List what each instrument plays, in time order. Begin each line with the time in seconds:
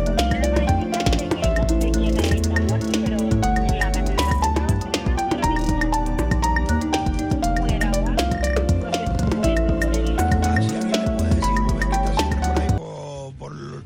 Already playing: analog synth bass F1, ambient pad A3 D4 F4 C5, felt piano D5
0.06 kalimba A3, closed hi-hat
0.17 analog synth bass C2, felt piano F5, snare, cabasa
0.31 kalimba C4, kick, closed hi-hat, claves
0.42 kalimba F4, felt piano D5, closed hi-hat
0.56 kalimba F3, closed hi-hat, percussion blips
0.67 analog synth bass F2, felt piano G5, kick, closed hi-hat
0.81 kalimba F4
0.92 felt piano F5, snare, closed hi-hat
1.00 snare
1.06 analog synth bass A1, kalimba F3, kick, snare, closed hi-hat
1.13 snare
1.19 kalimba F3, closed hi-hat
1.31 kalimba F3, closed hi-hat, percussion blips
1.42 analog synth bass A1, ambient pad A3 E4 G4 C#5, kalimba C#4, felt piano E5, kick, closed hi-hat
1.56 closed hi-hat, claves
1.63 kick
1.69 kalimba E4, closed hi-hat
1.81 kalimba A4, closed hi-hat, cabasa
1.94 kalimba A3, closed hi-hat
2.06 closed hi-hat
2.09 closed hi-hat
2.13 closed hi-hat
2.16 closed hi-hat
2.19 analog synth bass E2, kalimba A4, closed hi-hat, percussion blips, cabasa
2.22 snare, closed hi-hat
2.25 snare, closed hi-hat, cabasa
2.28 kick, snare, closed hi-hat
2.31 closed hi-hat, cabasa, claves
2.38 cabasa
2.44 kalimba A3, closed hi-hat
2.56 kalimba A3, closed hi-hat, claves
2.69 analog synth bass A2, kalimba C#4, closed hi-hat
2.81 kalimba A3, closed hi-hat
2.84 closed hi-hat
2.88 closed hi-hat
2.91 snare, closed hi-hat
2.94 kalimba A3, closed hi-hat
3.06 kalimba B3, kick, closed hi-hat
3.19 kalimba A4, closed hi-hat
3.31 analog synth bass A2, kalimba A3, kick, closed hi-hat
3.42 analog synth bass G1, kalimba G3, ambient pad B3 D5 F#5, felt piano F#5, closed hi-hat
3.56 kalimba G3, closed hi-hat, claves
3.69 kalimba B3, kick, closed hi-hat
3.81 closed hi-hat, cabasa, claves
3.94 kalimba D4, closed hi-hat
4.06 kalimba G4, closed hi-hat
4.18 analog synth bass D2, kalimba F#3, felt piano B5, snare, cabasa
4.22 cabasa
4.25 cabasa
4.28 kick, closed hi-hat, cabasa
4.31 cabasa, claves
4.34 cabasa
4.38 cabasa
4.41 kalimba G4, felt piano A5, closed hi-hat, cabasa
4.56 closed hi-hat, percussion blips
4.69 analog synth bass G2, kalimba G3, kick, closed hi-hat
4.81 kalimba G3, closed hi-hat
4.94 kalimba G3, snare, closed hi-hat
5.06 analog synth bass B1, kalimba B3, kick
5.17 felt piano G5, closed hi-hat
5.31 kalimba D4, closed hi-hat, percussion blips
5.42 analog synth bass D#1, ambient pad A#3, kalimba D#4, felt piano A#5, kick, closed hi-hat
5.56 kalimba D3, closed hi-hat, claves
5.59 closed hi-hat
5.61 closed hi-hat
5.64 closed hi-hat
5.66 kick, closed hi-hat
5.69 closed hi-hat
5.81 kalimba D#4, closed hi-hat, claves
5.92 felt piano A5, closed hi-hat
6.06 kalimba D#3, closed hi-hat
6.19 analog synth bass A#1, kalimba D#3, percussion blips, cabasa
6.31 kalimba D#3, kick, closed hi-hat, claves
6.42 kalimba G3, felt piano A#5, closed hi-hat
6.56 claves
6.69 analog synth bass D#2, kalimba A#3, closed hi-hat
6.81 kalimba D#4, closed hi-hat
6.93 kalimba D3, felt piano G5, snare, closed hi-hat
7.06 analog synth bass G1, kick, closed hi-hat
7.19 kalimba D#4, closed hi-hat
7.31 kick, closed hi-hat
7.42 analog synth bass F1, kalimba F3, ambient pad A3 D4 C5 F5, felt piano F5, closed hi-hat
7.56 kalimba F3, closed hi-hat, claves
7.69 kalimba F3, kick, closed hi-hat
7.81 kalimba A3, closed hi-hat, cabasa, claves
7.92 felt piano D5, closed hi-hat
8.06 kalimba C4
8.17 analog synth bass C2, kalimba F4, felt piano F5, snare, cabasa
8.31 kalimba E3, kick, closed hi-hat, claves
8.35 claves
8.38 claves
8.41 felt piano D5, closed hi-hat, claves
8.44 claves
8.47 claves
8.50 claves
8.53 kalimba F4, closed hi-hat, percussion blips, claves
8.69 analog synth bass F2, kick, closed hi-hat
8.81 kalimba F3
8.93 kalimba F3, felt piano F5, snare, closed hi-hat
9.06 analog synth bass A1, kalimba F3, kick, closed hi-hat
9.11 kick
9.15 kick
9.19 kalimba A3, kick, closed hi-hat
9.23 kick
9.27 kick
9.32 closed hi-hat, percussion blips
9.43 analog synth bass A1, ambient pad E4 G4 C#5, kalimba E4, felt piano E5, kick, closed hi-hat
9.56 kalimba A4, closed hi-hat, claves
9.69 kalimba G3, kick
9.82 closed hi-hat, cabasa, claves
9.94 kalimba A4, closed hi-hat
10.07 closed hi-hat
10.18 analog synth bass E2, kalimba A3, felt piano F#5, percussion blips, cabasa
10.31 kalimba A3, kick, closed hi-hat, claves
10.42 kalimba A3, felt piano F#5, closed hi-hat
10.56 analog synth bass A2, kalimba C#4, claves
10.69 kalimba G3, closed hi-hat
10.81 kalimba A3, closed hi-hat
10.92 kalimba A3, felt piano E5, snare, closed hi-hat
11.06 kalimba A3, kick, closed hi-hat
11.19 analog synth bass E2, closed hi-hat
11.31 kalimba A3, kick, closed hi-hat
11.42 analog synth bass G1, ambient pad B3 D5 F#5, kalimba B3, felt piano B5, closed hi-hat
11.56 kalimba G3, closed hi-hat, claves
11.69 kalimba G3, kick, closed hi-hat
11.81 kalimba G3, closed hi-hat, claves
11.92 felt piano G5, closed hi-hat
12.07 closed hi-hat
12.17 analog synth bass D2, kalimba D4, felt piano A5, snare, cabasa
12.31 kalimba G4, kick, closed hi-hat, claves
12.42 kalimba F#3, felt piano F#5, closed hi-hat
12.57 closed hi-hat, percussion blips
12.69 analog synth bass G2, kalimba G4, kick, closed hi-hat